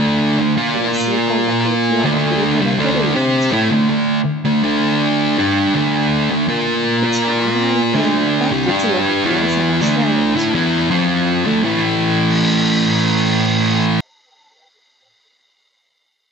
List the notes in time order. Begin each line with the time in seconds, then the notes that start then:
Already playing: D3 A3 D4
0.39 D3 A3
0.57 A#3 F4 A#4
2.05 D3 A3 D4
2.60 C3 G3
2.79 D3 A3 D4
3.15 C4 G4 C5
3.52 A3 E4
3.70 D3 A3
3.89 D3 A3
4.45 D3 A3
4.64 D3 A3 D4
5.38 G3 D4 G4
5.75 D3 A3 D4
6.30 D3 A3
6.48 A#3 F4 A#4
7.95 D3 A3 D4
8.51 C3 G3
8.69 G3 D4 G4
9.24 E3 B3 E4
9.81 D3 A3 D4
10.35 A3 E4
10.54 E3 B3 E4
10.90 F3 C4 F4
11.46 D3 A3
11.63 A2 E3 A3